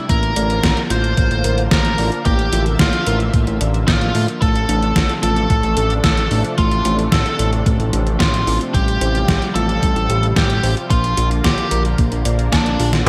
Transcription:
0.09 A1 D3 F3 A#3 F4 A#4, kick, closed hi-hat
0.23 closed hi-hat
0.36 A1 D5, closed hi-hat
0.50 closed hi-hat
0.63 A1 A#3, kick, snare, closed hi-hat
0.77 closed hi-hat
0.90 A1 F4 C5, closed hi-hat
1.04 closed hi-hat
1.17 A1 A#3, kick, closed hi-hat
1.31 A1, closed hi-hat
1.44 A1 A#4, closed hi-hat
1.58 closed hi-hat
1.71 A1 A#3 A#4, kick, snare, closed hi-hat
1.85 closed hi-hat
1.98 A1 D5, open hi-hat
2.12 closed hi-hat
2.25 A1 A#3 G4 E5, kick, closed hi-hat
2.39 closed hi-hat
2.53 A1 F4, closed hi-hat
2.66 closed hi-hat
2.79 A1 A#3 F4, kick, snare, closed hi-hat
2.93 closed hi-hat
3.06 A1 A#4, closed hi-hat
3.20 closed hi-hat
3.34 A1 A#3, kick, closed hi-hat
3.47 A1, closed hi-hat
3.61 A1 D5, closed hi-hat
3.74 closed hi-hat
3.88 A1 A#3 F4, kick, snare, closed hi-hat
4.01 closed hi-hat
4.15 A2 F4, open hi-hat
4.28 closed hi-hat
4.42 A1 C3 A3 D4 A4, kick, closed hi-hat
4.56 closed hi-hat
4.69 A1 D4, closed hi-hat
4.83 closed hi-hat
4.96 A1 A3, kick, snare, closed hi-hat
5.09 closed hi-hat
5.23 A1 F4 A4, closed hi-hat
5.36 closed hi-hat
5.50 A1 A3, kick, closed hi-hat
5.63 A1, closed hi-hat
5.77 A1 A4, closed hi-hat
5.90 closed hi-hat
6.04 A1 A3 A4, kick, snare, closed hi-hat
6.17 closed hi-hat
6.31 A1 D4, open hi-hat
6.45 closed hi-hat
6.58 A1 A3 F4, kick, closed hi-hat
6.71 closed hi-hat
6.85 A1 F4, closed hi-hat
6.99 closed hi-hat
7.12 A1 A3 A4, kick, snare, closed hi-hat
7.26 closed hi-hat
7.39 A1 A4, closed hi-hat
7.53 closed hi-hat
7.66 A1 A3, kick, closed hi-hat
7.79 A1, closed hi-hat
7.93 A1 D4, closed hi-hat
8.07 closed hi-hat
8.20 A1 A3 F4, kick, snare, closed hi-hat
8.34 closed hi-hat
8.47 A1 F4, open hi-hat
8.61 closed hi-hat
8.74 A1 G3 F4 G4, kick, closed hi-hat
8.88 closed hi-hat
9.01 A1 C5, closed hi-hat
9.15 closed hi-hat
9.28 A1 G3, kick, snare, closed hi-hat
9.42 closed hi-hat
9.55 A1 F4 A4, closed hi-hat
9.69 closed hi-hat
9.82 A1 G3, kick, closed hi-hat
9.96 A1, closed hi-hat
10.09 A1 G4, closed hi-hat
10.23 closed hi-hat
10.36 A1 G3 G4, kick, snare, closed hi-hat
10.50 closed hi-hat
10.63 A1 C5, open hi-hat
10.77 closed hi-hat
10.90 A#1 D3 A#3 F4, kick, closed hi-hat
11.04 closed hi-hat
11.17 A#1 F4, closed hi-hat
11.31 closed hi-hat
11.44 A#1 A#3 G4, kick, snare, closed hi-hat
11.58 closed hi-hat
11.71 A#1 A#4, closed hi-hat
11.85 closed hi-hat
11.98 A#1 A#3, kick, closed hi-hat
12.12 A#1, closed hi-hat
12.25 A#1 D5, closed hi-hat
12.39 closed hi-hat
12.53 A#1 A#3 D4, kick, snare, closed hi-hat
12.66 closed hi-hat
12.80 A#1 F4, open hi-hat
12.93 snare, closed hi-hat

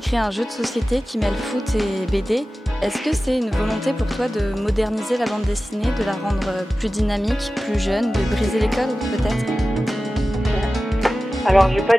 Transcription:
Already playing: A3 C#4 D#4 G#4 B4
0.06 kick, closed hi-hat
0.24 closed hi-hat
0.35 C#4 D#4 G#4 A4 B4, closed hi-hat
0.53 closed hi-hat
0.64 snare, clap, closed hi-hat
0.81 kick, closed hi-hat
0.93 closed hi-hat
1.10 closed hi-hat
1.21 A3 C#4 D#4 G#4 A4 B4, kick, closed hi-hat
1.39 snare, closed hi-hat
1.51 closed hi-hat
1.68 kick, closed hi-hat
1.79 snare, clap, closed hi-hat
1.97 closed hi-hat
2.08 kick, closed hi-hat
2.26 closed hi-hat
2.37 closed hi-hat
2.55 closed hi-hat
2.66 C#4 D#4 G#4 A4 B4, kick, closed hi-hat
2.84 closed hi-hat
2.95 snare, clap, closed hi-hat
3.12 kick, closed hi-hat
3.24 closed hi-hat
3.42 closed hi-hat
3.51 E3 C#4 D#4 E4 B4, kick, closed hi-hat
3.70 snare, closed hi-hat
3.82 closed hi-hat
3.99 kick, closed hi-hat
4.11 snare, clap, closed hi-hat
4.28 closed hi-hat
4.39 kick, closed hi-hat
4.57 closed hi-hat
4.68 kick, closed hi-hat
4.86 closed hi-hat
4.97 C#4 D#4 E4 B4, closed hi-hat
5.15 closed hi-hat
5.26 snare, clap, closed hi-hat
5.44 kick, closed hi-hat
5.55 closed hi-hat
5.72 closed hi-hat
5.83 E3 C#4 D#4 E4 B4, kick, closed hi-hat
6.01 snare, closed hi-hat
6.13 closed hi-hat
6.30 kick, closed hi-hat
6.41 snare, clap, closed hi-hat
6.59 closed hi-hat
6.70 kick, closed hi-hat
6.88 closed hi-hat
6.99 kick, closed hi-hat
7.17 closed hi-hat
7.28 C#4 D#4 E4 B4, kick, closed hi-hat
7.45 closed hi-hat
7.57 C#5 E5, snare, clap, closed hi-hat
7.74 kick, closed hi-hat
7.86 D#5 F#5, closed hi-hat
8.03 C#5 E5, closed hi-hat
8.14 B1 D#3 A3 B3 C#4 D#4 G#4, kick, closed hi-hat, crash, tambourine
8.32 closed hi-hat
8.44 B3, closed hi-hat, tambourine
8.60 D#3 A3 B3 C#4 A4, muted clean electric guitar stroke, kick, closed hi-hat
8.72 snare, clap, closed hi-hat, tambourine
8.90 closed hi-hat
9.01 C#2 A3 C#4 D#4 G#4, open hi-hat
9.19 C#2, kick, closed hi-hat
9.30 B2 A3, closed hi-hat, tambourine
9.47 C#3 F#3 A3 B3 C#4 D#4 G#4, closed hi-hat
9.53 D#3
9.59 B2, muted clean electric guitar stroke, kick, closed hi-hat, tambourine
9.76 B2 D#4, closed hi-hat
9.87 G#3, muted clean electric guitar stroke, snare, clap, closed hi-hat, tambourine
10.05 closed hi-hat
10.16 B1 C#4, kick, open hi-hat, tambourine
10.34 A#1 B3, closed hi-hat
10.45 B1 G#3 A3 C#4 D#4 G#4, kick, closed hi-hat, tambourine
10.62 D#3 A3 B3 C#4 D#4, closed hi-hat
10.74 A3 B3, closed hi-hat, tambourine
10.92 muted clean electric guitar stroke, kick, closed hi-hat
11.03 B3, snare, clap, closed hi-hat, tambourine
11.21 closed hi-hat
11.32 C#2 A3 C#4 D#4 G#4, open hi-hat
11.49 C#2 A3, kick, closed hi-hat
11.61 B2 C#4, kick, closed hi-hat, tambourine
11.78 D#3 A3 B3 C#4 D#4 G#4, closed hi-hat

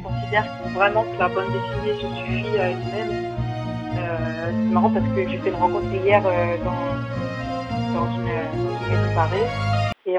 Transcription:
0.07 A#1 A#2 C#4 C#5 F5
0.36 A#1 A#2
0.61 A#1 A#2 F4 D#5 F5
0.92 A#1 A#2 C#5
1.18 A#1 A#2 A#4 A#5
1.47 A#1 A#2
1.73 A#1 A#2 G#4 G#5
2.01 A#1 A#2
2.15 F4 F5
2.28 A#1 A#2 F#4 D#5 F#5
2.43 A#4 A#5
2.55 A#1 A#2 G#4 G#5
2.69 F#4 F#5
2.82 A#1 A#2 F4 F5
3.10 A#1 A#2 D#5
3.36 A#1 A#2 D#4 D#5 F#5
3.65 A#1 A#2
3.89 A#1 A#2 F5
4.18 A#1 A#2 D#5
4.44 A1 A2 A3 A4 C5
4.71 A1 A2 C#5
4.97 A1 A2 C4 C5
5.26 A1 A2 C#4 C#5
5.39 D#4 D#5
5.53 A1 A2 F4 F5
5.80 A1 A2
5.93 C#4 C#5
6.05 A1 A2 D#4 A4 D#5
6.34 A1 A2 C5
6.59 A#1 A#2 C#4 C#5
6.89 A#1 A#2
7.15 A#1 A#2 C4 C5 D#5
7.41 A#1 A#2 F5
7.69 A#1 A#2 A#3 A#4 F5
7.94 A#1 A#2 C#5
8.24 A#1 A#2
8.38 C#4 C#5
8.51 A#1 A#2 F4 F5
8.66 G#4 G#5
8.76 G#1 G#2 A#4 D#5
8.80 A#5
8.93 G#4 G#5
9.20 A#4 A#5
9.31 G#1 G#2 B4 F5 B5
9.47 C#5 C#6
9.60 F5 F6
9.74 D#5 D#6
9.86 A#1 A#2 D5 D6

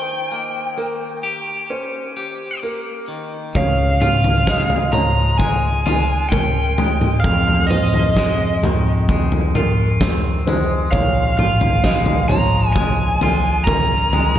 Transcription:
Already playing: D#3 C5 G5
0.31 A#3
0.78 A#3 A#4
1.23 G4
1.70 C#4 C5
2.17 G4
2.63 A#3 A#4
3.08 D#3
3.55 C#2 C#3 C#5 F5, kick, floor tom
4.01 F4 F5, mid tom
4.24 floor tom
4.47 G#3 D#5, kick, snare
4.70 floor tom
4.92 F3 C#5 A#5, floor tom, mid tom
5.38 G#3 G#5, kick, floor tom
5.86 F4, floor tom
6.29 C#4 A#4 G5, kick, floor tom
6.78 G#3, floor tom
7.01 mid tom
7.20 F5
7.24 F2, kick, floor tom
7.48 floor tom
7.67 F4 C5 D#5
7.71 mid tom
7.94 floor tom
8.16 G#3 D#5, kick, snare
8.63 D#3, floor tom, mid tom
9.09 G#3, kick, floor tom
9.32 floor tom
9.55 F4 A#4, floor tom, mid tom
10.01 C4, kick, snare, floor tom
10.47 G#3 C5, floor tom
10.91 A#1 A#2 C#5 F5, kick, floor tom
11.38 F4 F5, mid tom
11.61 floor tom
11.84 G#3 D#5, kick, snare
12.06 floor tom
12.28 F3 C#5 A#5, floor tom, mid tom
12.73 G#3 G#5, kick, floor tom
13.21 F4, floor tom
13.64 C#4 A#4 A#5, kick, floor tom
14.13 G#3, floor tom

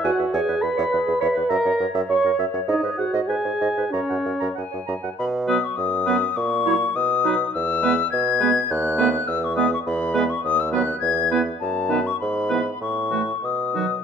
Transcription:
Already playing: C#5
0.04 E2 F#4 F#5 G#5
0.19 E2 E5
0.33 E2 G#4 B4 C#5 G#5
0.48 E2 B4
0.62 E2 G#4 B4 B5
0.77 E2 C#5
0.92 E2 G#4 B4
1.06 E2 G#4
1.20 E2 B4 C#5 E5 B5
1.36 E2 B4
1.49 F#2 A#4 D#5 E5 A#5
1.65 F#2 C#5
1.80 F#2 A#4 C#5
1.94 F#2 E5
2.09 F#2 C#5 C#6
2.24 F#2 A#4
2.39 F#2 E5
2.54 F#2 C#5
2.68 G#2 D#4 D#5
2.83 G#2 B4
2.98 G#2 F#4 G#4 F#5
3.13 G#2 D#5
3.28 G#2 G#4 B4 G#5
3.45 G#2 G#4
3.61 G#2 D#5
3.77 G#2 B4
3.91 F#2 C#4 A#4 C#5 A#5
4.09 F#2 F#5
4.25 F#2 C#5
4.40 F#2 A#5
4.55 F#2 F#5 G#5
4.71 F#2 C#5
4.87 F#2 A#5
5.03 F#2 F#5
5.18 B2 B5
5.47 F#3 B3 B4 D#6
5.64 C#6
5.76 F#2 D#6
6.06 F#3 B3 B4
6.36 A#2 C#6
6.66 F#3 E4 C#5
6.96 B2 D#6
7.25 F#3 D#4 B4
7.54 E2 E6
7.83 G#3 B3 B4
8.11 B2 G#6
8.40 G#3 B3 B4
8.70 D#2 F#6
8.98 A3 B3 B4
9.28 E2 E6
9.44 C#6
9.56 G#3 B3 B4 D#6
9.74 C#6
9.86 E2 B5
10.14 G#3 B3 B4
10.30 C#6
10.44 D#2 D#6
10.60 E6
10.72 F#3 B3 B4 F#6
11.00 E2 G#6
11.31 E3 B3 B4
11.60 F#2 A5
11.89 D#3 B3 B4
12.07 C#6
12.20 G#2 B5
12.50 E3 B3 B4
12.81 A2 C#6
13.11 E3 A3 F#4
13.43 B2 D#6
13.74 D#3 F#3 F#4

